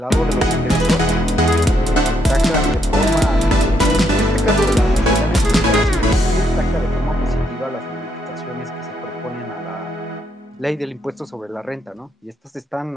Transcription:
0.10 E1 E3 G#3 B3 D#4 E4 G#4 D#5 F#5, kick, closed hi-hat
0.14 F#4
0.32 closed hi-hat
0.41 E1 E3 E4 G#4 D#5 F#5, kick, cross-stick
0.51 closed hi-hat
0.70 E1 E3 E4 G#4 D#5 G#5, kick, snare, open hi-hat
0.75 closed hi-hat
0.80 B4, closed hi-hat
0.85 closed hi-hat
0.90 B4, snare, closed hi-hat
0.99 E1 E3 E4 G#4 D#5 F#5
1.07 G#3 B3 D#4 B4, closed hi-hat
1.28 closed hi-hat
1.38 E2 E3 E4 G#4 D#5 F#5
1.48 G#4, closed hi-hat
1.52 closed hi-hat
1.57 G#4, closed hi-hat
1.62 A3, closed hi-hat
1.66 D1 D3 C4 D4 E4 F#4 C5 E5 F#5, kick, closed hi-hat
1.87 closed hi-hat
1.96 D1 D3 D4 C5 E5 F#5
2.06 closed hi-hat
2.25 D1 D3 D4 E4 C5 E5 A5, kick, open hi-hat
2.30 closed hi-hat
2.35 E4, closed hi-hat
2.40 closed hi-hat
2.44 snare, closed hi-hat
2.54 D1 D3 D4 C5 E5 F#5
2.63 A3 C4 E4 F#4, closed hi-hat
2.74 kick
2.83 closed hi-hat
2.93 G1 G3 D4 B4 E5 A5
3.02 E4, closed hi-hat
3.07 closed hi-hat
3.12 closed hi-hat
3.17 A3, closed hi-hat
3.21 G1 G3 B3 D4 E4 B4 E5 A5, kick, closed hi-hat
3.41 closed hi-hat
3.51 G1 G3 D4 B4 E5 A5, kick, cross-stick
3.61 closed hi-hat
3.80 G1 G3 D4 B4 E5 B5, kick, snare, open hi-hat
3.85 closed hi-hat
3.90 B4, closed hi-hat
3.95 closed hi-hat
3.99 B4, snare, closed hi-hat
4.09 G1 G3 D4 B4 E5 A5
4.17 A3 B3 D4 A4, closed hi-hat
4.38 closed hi-hat
4.48 G1 G3 D4 B4 E5 A5
4.57 G4, closed hi-hat
4.62 closed hi-hat
4.67 G4, closed hi-hat
4.72 G#3 B3, closed hi-hat
4.77 A1 A3 C#4 E4 F#4 B4 C#5 G#5, kick, closed hi-hat
4.96 closed hi-hat
5.06 A1 A3 E4 B4 C#5 G#5
5.16 closed hi-hat
5.35 A1 A3 E4 B4 C#5 A5, kick, snare, open hi-hat
5.40 closed hi-hat
5.45 G#4, closed hi-hat
5.50 closed hi-hat
5.54 G#4, snare, closed hi-hat
5.64 A1 A3 E4 B4 C#5 G#5
5.74 A1 A3 E4 G#4 B4 C#5 G#5, closed hi-hat
5.83 kick
5.93 closed hi-hat
6.02 A1 G#3 A3 B3 C#4 E4 B4 C#5 B5
6.10 E1 E3 G#3 B3 E4 G#4 D#5 F#5, kick, crash
6.16 F#4

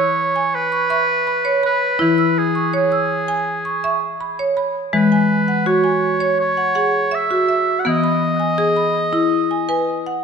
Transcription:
Already playing: E3 C#5 C#6
0.00 E6
0.36 G#5
0.55 B4
0.72 C#6
0.90 E5 C#6
1.27 B5
1.45 C#5
1.63 B4 B5
1.99 E3 E4
2.18 E6
2.38 G#4
2.55 C#6
2.73 G#4 C#5
2.92 E6
3.28 G#5
3.65 C#6
3.84 E5 C#6
4.21 B5
4.39 C#5
4.57 B5
4.93 E3 G#3 B4
5.12 G#5
5.48 F#5
5.66 F#4 C#5
5.84 G#5
6.20 C#5
6.40 C#5
6.57 F#5
6.75 G#4 F#5
7.11 E5
7.31 F#4
7.49 E5
7.79 F#5
7.85 E3 B3 D#5
8.04 B5
8.40 G#5
8.58 G#4
8.76 B5
9.13 E4
9.51 G#5
9.69 B4 G#5
10.06 F#5

